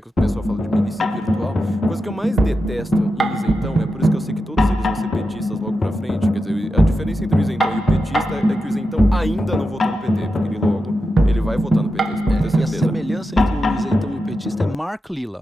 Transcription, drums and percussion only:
0.17 taiko medium
0.17 taiko low-mid medium
0.17 taiko high medium
0.45 taiko high medium
0.59 taiko low-mid medium
0.59 taiko high soft
0.73 taiko low-mid medium
0.73 taiko high medium
1.00 taiko rim medium
1.00 taiko high soft
1.14 taiko high medium
1.28 taiko low-mid medium
1.28 taiko high medium
1.42 taiko low-mid medium
1.55 taiko low-mid medium
1.55 taiko high soft
1.69 taiko high soft
1.82 taiko low-mid medium
1.82 taiko high medium
2.10 taiko high soft
2.24 taiko high medium
2.38 taiko medium
2.38 taiko mid loud
2.38 taiko high medium
2.65 taiko high medium
2.79 taiko mid medium
2.92 taiko mid medium
2.92 taiko high medium
3.20 taiko rim medium
3.20 taiko high soft
3.33 taiko high medium
3.47 taiko medium
3.47 taiko mid medium
3.47 taiko high medium
3.62 taiko mid medium
3.75 taiko mid medium
3.75 taiko high medium
3.89 taiko high soft
4.02 taiko mid medium
4.02 taiko high medium
4.30 taiko high medium
4.57 taiko rim medium
4.57 taiko medium
4.57 taiko high medium
4.85 taiko rim medium
4.85 taiko high medium
4.98 taiko high medium
5.12 taiko low-mid medium
5.12 taiko high medium
5.40 taiko high medium
5.54 taiko high medium
5.67 taiko high medium
5.82 taiko low-mid medium
5.95 taiko high soft
6.09 taiko low-mid medium
6.09 taiko high soft
6.22 taiko low-mid medium
6.22 taiko high medium
6.50 taiko high soft
6.63 taiko high medium
6.77 taiko loud
6.77 taiko low-mid medium
6.77 taiko mid medium
6.77 taiko high medium
7.05 taiko high soft
7.19 taiko high soft
7.33 taiko low-mid medium
7.33 taiko mid medium
7.33 taiko high medium
7.60 taiko rim medium
7.60 taiko high soft
7.74 taiko high medium
7.88 taiko medium
7.88 taiko low-mid medium
7.88 taiko mid medium
7.88 taiko high medium
8.15 taiko rim medium
8.15 taiko high soft
8.29 taiko high soft
8.43 taiko high medium
8.71 taiko high soft
8.85 taiko high soft
8.98 taiko medium
8.98 taiko low-mid medium
8.98 taiko high medium
9.26 taiko high medium
9.39 taiko low-mid medium
9.39 taiko high soft
9.53 taiko low-mid medium
9.53 taiko high medium
9.80 taiko rim medium
9.80 taiko high medium
10.08 taiko low-mid medium
10.08 taiko high medium
10.22 taiko low-mid medium
10.35 taiko low-mid medium
10.35 taiko high soft
10.48 taiko high soft
10.63 taiko low-mid medium
10.63 taiko high medium
10.89 taiko high medium
11.03 taiko high medium
11.17 taiko medium
11.17 taiko mid medium
11.17 taiko high medium
11.44 taiko high medium
11.57 taiko mid medium
11.57 taiko high medium
11.71 taiko mid medium
11.71 taiko high medium
11.99 taiko rim medium
11.99 taiko high soft
12.13 taiko high medium
12.27 taiko medium
12.27 taiko mid medium
12.27 taiko high medium
12.40 taiko mid medium
12.54 taiko mid medium
12.54 taiko high soft
12.68 taiko high soft
12.82 taiko mid medium
12.82 taiko high medium
13.09 taiko high soft
13.36 taiko rim medium
13.36 taiko loud
13.36 taiko high medium
13.63 taiko rim medium
13.63 taiko high soft
13.78 taiko high soft
13.91 taiko low-mid medium
13.91 taiko high medium
14.19 taiko high soft
14.32 taiko high soft
14.46 taiko high medium
14.60 taiko low-mid medium

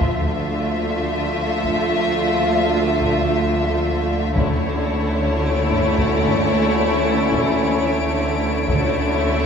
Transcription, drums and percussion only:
0.01 taiko medium
1.65 taiko medium
3.00 taiko medium
4.37 taiko medium
5.72 taiko low soft
5.98 taiko medium
6.26 taiko low soft
7.32 taiko medium
8.68 taiko medium

